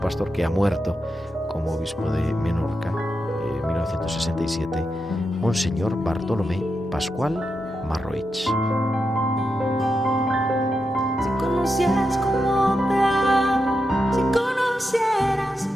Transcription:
Already playing: D2 A2 C#4
0.06 G#4
0.40 B4
0.71 D#5
1.03 C#5
1.35 D#5
1.66 B4
1.98 A2
2.29 E3
2.61 C#4
2.93 G#4 C#6 G#6
2.99 B6
3.28 B4
3.64 E5
4.00 E2
4.35 E4
4.72 B4 F#5
5.09 F#2
5.46 C#3
5.85 E4
6.22 F#4
6.61 A4
6.98 F#5
7.35 E5 E6 F#6
7.42 A6
7.74 F#5
8.13 A4
8.46 A2 C6
8.70 C4 C5
8.93 G5
9.16 C4 C6
9.38 G5
9.60 C4 C5
9.82 G5
10.05 C4 C6
10.27 G5 C6 G6
10.33 A6
10.49 C4 C5
10.72 G5
10.95 C4 C6
11.18 C2 B5
11.42 C4 B4
11.64 G5
11.87 C4 B5
12.11 G5
12.33 C4 B4
12.56 G5
12.78 C4 B5
13.00 G5
13.22 C4 B4
13.45 G5
13.66 C4 B5
13.89 C2 A#5
14.12 C4 A#4

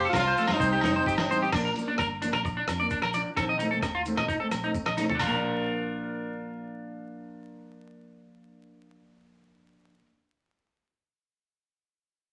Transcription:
Already playing: C5 F5 A5
0.04 C4 A4
0.09 F4
0.13 C2 F4, kick, snare, low agogo, maracas
0.19 F4
0.28 C5
0.37 F3 A3 C4 A4, maracas
0.47 G2 F4, snare, low agogo, maracas
0.53 D#4
0.59 C2 G3 C4 C5 D#5 G5, muted clean electric guitar stroke, kick, maracas
0.73 G4, maracas
0.81 F1 G3 C4 D#4, snare, low agogo, maracas
0.86 D#4
0.94 C4 D#4 C5
1.06 G1 G4, kick, maracas
1.18 snare, low agogo, maracas
1.29 A1 G3 C4 D#4 C5, maracas
1.42 G4, maracas
1.52 A#1 F3 A#3 D4, kick, cross-stick, crash, low agogo, maracas
1.65 A#4
1.76 F3 A#3 D4, closed hi-hat, maracas
1.88 A#3 D4
1.98 G1 A#4, kick, cross-stick, low agogo, maracas
2.22 F3 A#3 D4, closed hi-hat, maracas
2.32 A#1 A#4, cross-stick, low agogo
2.45 muted clean electric guitar stroke, kick, maracas
2.57 D4
2.67 F2, cross-stick, closed hi-hat, low agogo, maracas
2.80 A#3 D4 D5, maracas
2.90 D4, kick, maracas
3.02 A#1 A#4, cross-stick, low agogo
3.13 F3 D4 D5, closed hi-hat, maracas
3.36 A#1 D#3 C4 A4, muted clean electric guitar stroke, kick, cross-stick, low agogo, maracas
3.49 D#5
3.59 D#3 A3 C4 D#4, closed hi-hat, maracas
3.71 A3 C4 A4
3.82 D#2, muted clean electric guitar stroke, kick, cross-stick, low agogo, maracas
3.95 F4
4.05 D#3 A3 C4, closed hi-hat, maracas
4.17 A#2 D#5, cross-stick, low agogo
4.28 D#4, kick, maracas
4.40 A3 C4 A4
4.51 A#1, cross-stick, closed hi-hat, low agogo, maracas
4.64 A3 C4 D#4
4.75 kick, maracas
4.86 A#1 D#5, cross-stick, low agogo
4.97 D#3 A3 D#4, snare, closed hi-hat, maracas
5.01 C4
5.10 A4, floor tom
5.15 F3 D4
5.19 A#1 F4, kick, open hi-hat, low agogo, maracas
5.27 A#3 A#4
5.36 D4

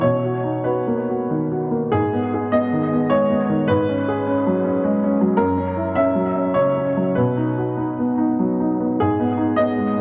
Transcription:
0.01 B2 C#5
0.25 F#4
0.44 D#4
0.64 F#4 B4
0.87 A#3
1.10 F#4
1.30 D#3
1.51 F#4
1.71 A#3
1.92 G#2 G#4
2.13 B3
2.34 G#4
2.52 B3 D#5
2.73 D#3
2.93 B3
3.10 G#3 C#5
3.30 B3
3.49 D#3
3.68 G#2 B4
3.89 C#4
4.08 G#4
4.27 C#4
4.47 F#3
4.65 C#4
4.84 G#3
5.04 C#4
5.21 F#3
5.37 F#2 A#4
5.58 C#4
5.76 E4
5.95 C#4 E5
6.15 F#3
6.35 C#4
6.54 C#3 C#5
6.78 C#4
6.97 F#3
7.15 B2 B4
7.37 D#4
7.58 F#4
7.77 D#4
7.99 B3
8.18 D#4
8.39 F#3
8.60 D#4
8.80 B3
9.00 G#2 G#4
9.20 B3
9.37 D#4
9.56 B3 D#5
9.78 G#3

